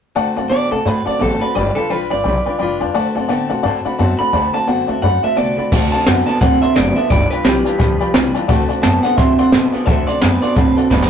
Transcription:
0.15 D2 D3 A3 C4 F#4 A4 D5 F#5 A5
0.36 F#2 D3 A3 C4 F#4 A4 D5 F#5 A5
0.50 A2 D3 A3 B3 C4 F#4 A4 D5 F#5 A5
0.71 B2 D3 A3 C4 F#4 A4 D5 F#5 A5
0.85 A2 D3 A3 C4 F#4 A4 B4 D5 F#5 B5
1.05 D3 A3 F#4 A4 D5 F#5 A5, muted upright bass stroke
1.10 C4
1.19 A1 D3 A3 B3 C4 F#4 A4 D5 F#5 A5
1.40 D3 A3 F#4 A4 B4 D5 F#5 A5, muted upright bass stroke
1.45 C4
1.54 G1 G2 D3 G3 D4 F4 B4 D5 G5 B5
1.75 G2 D3 D4 F4 A4 B4 D5 G5 B5, muted upright bass stroke
1.90 B1 G2 E3 G3 D4 F4 B4 D5 G5 B5
2.10 G1 G2 D3 D4 F4 B4 D5 G5 B5
2.24 B1 G2 D3 G3 D4 F4 D5 G5 B5
2.28 B4
2.45 G2 D3 F4 B4 D5 G5 B5, muted upright bass stroke
2.50 D4
2.59 F1 G2 E3 G3 D4 F4 B4 D5 G5 B5
2.80 E2 G2 D3 D4 F4 B4 D5 G5 A5
2.94 D2 D3 A3 C4 F#4 A4 D5 F#5 A5
3.15 F#2 D3 A3 F#4 A4 D5 F#5 A5
3.19 C4
3.28 A2 D3 A3 B3 C4 F#4 A4 D5 F#5 A5
3.49 B2 D3 A3 C4 F#4 A4 D5 F#5 A5
3.63 A2 D3 A3 C4 F#4 A4 D5 F#5 A5
3.85 D3 A3 C4 F#4 A4 D5 F#5 B5, muted upright bass stroke
3.98 F#2 D3 A3 B3 C4 F#4 A4 D5 F#5 A5
4.19 D3 A3 C4 F#4 A4 D5 F#5 A5 B5, muted upright bass stroke
4.33 D2 D3 A3 C4 F#4 A4 D5 F#5 A5
4.53 D3 A3 C4 F#4 A4 D5 F#5 A5, muted upright bass stroke
4.67 F#2 D3 A3 B3 C4 F#4 A4 D5 F#5 A5
4.88 D2 D3 A3 C4 F#4 A4 D5 E5 F#5 A5
5.02 F#2 D3 A3 C4 F#4 A4 D5 F#5 B5
5.22 D3 A3 C4 F#4 A4 D5 E5 F#5 A5, muted upright bass stroke
5.36 C2 D3 A3 B3 C4 F#4 A4 D5 F#5 A5
5.56 D2 D3 A3 C4 F#4 A4 D5 F#5 B5
5.71 D2 D3 A3 C4 F#4 A4 D5 F#5 A5, kick, crash
5.92 C4 F#4 A4 D5 F#5 A5, muted upright bass stroke, closed hi-hat
6.06 F#2 D3 A3 B3 C4 F#4 A4 D5 F#5 A5, snare, closed hi-hat
6.27 D3 B3 C4 F#4 A4 D5 F#5 A5, muted upright bass stroke, closed hi-hat
6.40 A2 D3 A3 C4 F#4 A4 D5 F#5 A5, kick, snare, closed hi-hat
6.62 C4 F#4 A4 D5 E5 F#5 C6, muted upright bass stroke, closed hi-hat
6.75 F#1 D3 A3 B3 C4 F#4 A4 D5 F#5 A5, snare, closed hi-hat
6.96 D3 B3 C4 F#4 A4 D5 E5 F#5 A5, closed hi-hat
7.10 G1 G2 D3 G3 D4 F4 B4 D5 G5 B5, kick, closed hi-hat
7.30 D4 F4 B4 D5 G5 B5, muted upright bass stroke, closed hi-hat
7.44 B1 G2 E3 G3 D4 F4 G4 B4 D5 G5 B5, snare, closed hi-hat
7.64 G2 E3 D4 F4 B4 D5 G5 A5, closed hi-hat
7.79 D2 G2 F3 G3 D4 F4 B4 D5 G5 B5, kick, snare, closed hi-hat
7.99 D4 F4 B4 D5 G5 B5, muted upright bass stroke, closed hi-hat
8.14 C2 G2 E3 G3 D4 F4 B4 D5 G5 D6, snare, closed hi-hat
8.34 G2 E3 D4 F4 B4 D5 E5 G5 A5, muted upright bass stroke, closed hi-hat
8.48 D2 D3 A3 C4 F#4 A4 D5 F#5 A5, kick, closed hi-hat
8.69 C4 F#4 A4 D5 F#5 A5, muted upright bass stroke, closed hi-hat
8.83 F#2 D3 A3 B3 C4 F#4 A4 D5 F#5 A5, snare, closed hi-hat
9.03 D3 B3 C4 F#4 A4 D5 F#5 A5, closed hi-hat
9.17 A2 D3 A3 C4 F#4 A4 D5 E5 F#5 C6, kick, snare, closed hi-hat
9.38 C4 F#4 A4 D5 F#5 C6, muted upright bass stroke, closed hi-hat
9.51 B2 D3 A3 B3 C4 F#4 A4 D5 E5 F#5 C6, snare, closed hi-hat
9.72 D3 B3 F#4 A4 D5 F#5 A5, muted upright bass stroke, closed hi-hat
9.76 C4
9.85 D2 D3 A3 C4 F#4 D5 E5 F#5 A5, kick, closed hi-hat
9.89 A4
10.07 F#4 A4 D5 F#5 C6, muted upright bass stroke, closed hi-hat
10.11 C4
10.21 F#2 D3 A3 B3 C4 F#4 A4 B4 D5 F#5 A5, snare, closed hi-hat
10.42 D3 B3 C4 F#4 A4 D5 F#5 C6, muted upright bass stroke, closed hi-hat
10.56 A2 D3 C4 F#4 A4 B4 D5 F#5 A5, kick, closed hi-hat
10.76 C4 F#4 A4 D5 F#5 A5, muted upright bass stroke, closed hi-hat
10.90 F#1 D3 A3 B3 C4 F#4 A4 B4 D5 F#5 A5, kick, snare
11.02 snare

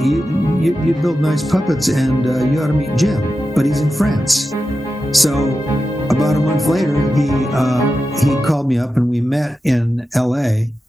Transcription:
Already playing: G#2 D#3 G#3 C#4 C#5 C#6 D6 D#6 F6
0.11 C#2 C#3 G#3 C#4
0.28 C#3 G#3 D#4
0.43 C#2 C#3 G#3
0.60 C#3 G#3 C#4
0.76 C#2 G#2 C#3 D#3 G#3 C5
0.92 C#3 G#3 C4
1.09 C#4
1.26 C#3 G#3
1.42 C#2 C#3 G#3 C4 C#4
1.58 C#3 G#3
1.74 C#2 C#3 G#3 C4
1.91 C#3 G#3 D#4
2.07 C#2 C#3 G#3
2.24 C#3 G#3 C4
2.39 C#2 C#3 G#3
2.72 C#2 C#3 G#3 D#4
2.88 C#3 G#3
3.05 C#2 C#3 G#3 C4
3.22 C#3 G#3
3.37 C#2 C#3 G#3 C4 C#4
3.54 C#3 G#3 D#4
3.70 C#2 C#3 G#3
3.85 C#3 G#3 C4
4.02 C#2 G#2 C#3 D#3 G#3 C5
4.19 C#3 G#3 C4
4.36 C#4
4.51 C#3 G#3
4.67 C#2 C#3 G#3 C4 C#4
4.84 C#3 G#3
5.00 C#2 C#3 G#3 C4
5.17 C#3 G#3 D#4
5.34 C#2 C#3 G#3
5.49 C#3 G#3 C4
5.66 C#2 C#3 G#3
5.98 C#2 C#3 G#3 D#4
6.15 C#3 G#3
6.31 C#2 C#3 G#3 C4
6.47 C#3 G#3
6.63 C#2 C#3 G#3 C4 C#4
6.79 C#3 G#3 D#4
6.95 C#2 C#3 G#3
7.13 C#3 G#3 C4
7.29 C#2 G#2 C#3 D#3 G#3 C#4 C#5
7.46 C#3 G#3 C#4
7.62 C#4
7.78 C#3 G#3
7.94 C#2 C#3 G#3 C#4
8.11 C#3 G#3
8.26 C#2 C#3 G#3 C#4 C#5 C6
8.44 C#3 G#3 D#4

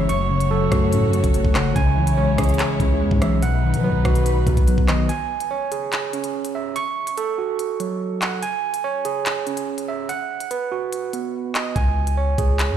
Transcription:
Already playing: F#1 C#5
0.09 F#2 A3 F#4 C#6, closed hi-hat
0.30 C#3
0.40 closed hi-hat
0.51 F#3 A4
0.72 F#2 A3 F#4, kick, cross-stick, closed hi-hat
0.93 A2 C#4, closed hi-hat
1.08 F#2
1.13 F#3 A3, closed hi-hat
1.24 F#1, kick, closed hi-hat
1.34 F#3, closed hi-hat
1.45 F#1, kick
1.55 C#3 F#5, cross-stick, clap, closed hi-hat
1.76 C#2 C#3 G#3 E4 C#5 G#5, kick, closed hi-hat
1.97 E3
2.07 B1, closed hi-hat
2.17 G#3 C#5
2.38 C#2 C#4 G#4, kick, cross-stick, closed hi-hat
2.44 closed hi-hat
2.49 closed hi-hat
2.54 closed hi-hat
2.59 C#5, clap, closed hi-hat
2.80 C#2 C#4, kick, closed hi-hat
3.01 E2 G#3
3.11 G#2, kick
3.22 B1 E3 E5, cross-stick, closed hi-hat
3.42 B2 F#3 D#4 B4 F#5, closed hi-hat
3.63 D#3
3.74 F#3, closed hi-hat
3.84 F#3 B4
3.89 B1
4.05 B1 B3 F#4, kick, cross-stick, closed hi-hat
4.15 closed hi-hat
4.26 B4, closed hi-hat
4.47 B2 B3, kick, closed hi-hat
4.57 B1, kick, closed hi-hat
4.67 F#3, closed hi-hat
4.78 B1, kick
4.88 D#3 D#5, cross-stick, clap, closed hi-hat
5.09 G#5, closed hi-hat
5.40 closed hi-hat
5.51 C#5
5.72 G#4, closed hi-hat
5.92 clap, closed hi-hat
6.13 C#4, closed hi-hat
6.24 closed hi-hat
6.45 closed hi-hat
6.55 E5
6.76 C#6, closed hi-hat
7.07 closed hi-hat
7.18 A4, closed hi-hat
7.38 F#4
7.59 closed hi-hat
7.80 F#3, closed hi-hat
8.22 F#5, clap, closed hi-hat
8.43 G#5, closed hi-hat
8.74 closed hi-hat
8.84 C#5
9.05 G#4, closed hi-hat
9.26 clap, closed hi-hat
9.47 C#4, closed hi-hat
9.57 closed hi-hat
9.78 closed hi-hat
9.88 E5
10.09 F#5, closed hi-hat
10.40 closed hi-hat
10.51 B4, closed hi-hat
10.72 F#4
10.93 closed hi-hat
11.13 B3, closed hi-hat
11.55 D#5, clap, closed hi-hat
11.76 C#2 G#5, kick, closed hi-hat
12.07 closed hi-hat
12.17 C#5
12.38 C#2 G#4, kick, closed hi-hat
12.59 clap, closed hi-hat
12.70 G#2

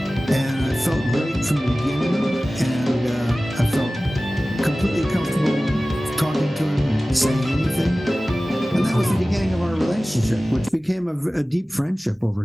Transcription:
Already playing: G1 G2 D3 G3
0.05 G5, ride
0.16 E2 E3 B3, kick
0.26 G1 G2 D3 A5, snare, ride
0.48 G1 G5, muted distorted electric guitar stroke, ride
0.59 E1 E2 B2 E3, kick
0.70 A5, kick, ride
0.91 D2 D3 A3, kick, ride
1.02 G1 G2 D3
1.13 E5, snare, ride
1.34 A1 A2 E3, kick, ride
1.45 G1 G2 D3
1.56 D5, ride
1.66 D2 D3 A3 D4, kick
1.78 ride
2.01 snare
2.09 G1 G2 D3, snare
2.22 snare
2.33 snare
2.43 A1 A2 E3 A3, kick, crash
2.65 ride
2.86 D2 D3 A3 D4, snare, ride
3.08 ride
3.29 A1 A2 E3 A3 E5, kick, ride
3.50 G5, ride
3.61 G2 G3 D4, kick
3.72 A1 A2 E3 A5, snare, ride
3.94 A1 G5, muted distorted electric guitar stroke, ride
4.05 G1 G2 D3, kick
4.15 G1 G2 D3 G3 A5, kick, ride
4.37 C2 C3 G3, kick, ride
4.48 A1 A2 E3
4.58 E2 E3 B3 E4, snare, ride
4.63 E5
4.79 C2 C3 G3 C4, kick, ride
5.02 D2 D3 A3 D4 C#5, kick, ride
5.23 C2 C3 G3 C4, ride
5.44 A1 A2 E3 A3, snare, ride
5.67 D2 D3 A3 D4, kick, ride
5.89 D2 D3 A3 D4, kick, ride
6.12 ride
6.32 G2 G3 D4 G4, snare, ride
6.56 ride
6.77 D2 D3 A3 D4, kick, ride
6.99 ride
7.08 C3 C4 G4, kick
7.20 D2 D3 A3 D5, snare, ride
7.42 D2 E5, muted distorted electric guitar stroke, ride
7.53 C2 C3 G3, kick
7.64 C2 C3 G3 C4 G5, kick, ride
7.85 F2 F3 C4, kick, ride
7.96 D2 D3 A3
8.05 A2 A3 E4 A4 E5, snare, ride
8.27 F2 F3 C4 F4 D5, kick, ride
8.47 G2 G3 D4 G4, snare
8.60 snare
8.69 F2 F3 C4 F4, high tom
8.82 high tom
8.90 D2 D3 A3 D4, mid tom
9.05 mid tom
9.12 G3 D4 G4, floor tom
9.26 floor tom
9.33 A1 A2 E3 A3, kick
9.37 open hi-hat
9.67 A1, muted distorted electric guitar stroke
9.78 G1 G2 D3 G3, snare, open hi-hat
10.20 A1 A2 E3 A3, kick, open hi-hat
10.55 G1 G2 D3, kick

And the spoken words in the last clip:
and I felt great from the beginning, and uh, I felt completely comfortable talking to him and saying anything. And that was the beginning of our relationship, which became a, a deep friendship over